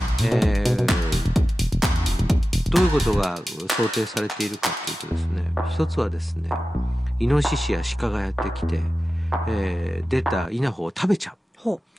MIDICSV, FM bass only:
0, 0, Header, 1, 2, 480
1, 0, Start_track
1, 0, Tempo, 468750
1, 1392, Time_signature, 4, 2, 24, 8
1, 10705, End_track
2, 0, Start_track
2, 0, Title_t, "FM bass"
2, 0, Program_c, 0, 39
2, 0, Note_on_c, 0, 35, 75
2, 190, Note_on_c, 0, 47, 98
2, 205, Note_off_c, 0, 35, 0
2, 278, Note_off_c, 0, 47, 0
2, 324, Note_on_c, 0, 47, 101
2, 394, Note_off_c, 0, 47, 0
2, 431, Note_on_c, 0, 35, 100
2, 518, Note_off_c, 0, 35, 0
2, 669, Note_on_c, 0, 47, 95
2, 757, Note_off_c, 0, 47, 0
2, 804, Note_on_c, 0, 47, 75
2, 874, Note_off_c, 0, 47, 0
2, 911, Note_on_c, 0, 35, 106
2, 998, Note_off_c, 0, 35, 0
2, 1150, Note_on_c, 0, 28, 84
2, 1238, Note_off_c, 0, 28, 0
2, 1284, Note_on_c, 0, 28, 94
2, 1353, Note_off_c, 0, 28, 0
2, 1391, Note_on_c, 0, 40, 96
2, 1478, Note_off_c, 0, 40, 0
2, 1630, Note_on_c, 0, 28, 88
2, 1718, Note_off_c, 0, 28, 0
2, 1764, Note_on_c, 0, 28, 89
2, 1834, Note_off_c, 0, 28, 0
2, 1871, Note_on_c, 0, 40, 76
2, 2111, Note_on_c, 0, 28, 104
2, 2126, Note_off_c, 0, 40, 0
2, 2198, Note_off_c, 0, 28, 0
2, 2245, Note_on_c, 0, 28, 102
2, 2314, Note_off_c, 0, 28, 0
2, 2351, Note_on_c, 0, 40, 102
2, 2438, Note_off_c, 0, 40, 0
2, 2591, Note_on_c, 0, 28, 94
2, 2678, Note_off_c, 0, 28, 0
2, 2725, Note_on_c, 0, 28, 79
2, 2794, Note_off_c, 0, 28, 0
2, 2831, Note_on_c, 0, 40, 107
2, 2918, Note_off_c, 0, 40, 0
2, 3071, Note_on_c, 0, 26, 83
2, 3158, Note_off_c, 0, 26, 0
2, 3206, Note_on_c, 0, 26, 91
2, 3274, Note_off_c, 0, 26, 0
2, 5232, Note_on_c, 0, 40, 84
2, 6890, Note_off_c, 0, 40, 0
2, 6910, Note_on_c, 0, 35, 85
2, 8809, Note_off_c, 0, 35, 0
2, 8831, Note_on_c, 0, 40, 86
2, 10705, Note_off_c, 0, 40, 0
2, 10705, End_track
0, 0, End_of_file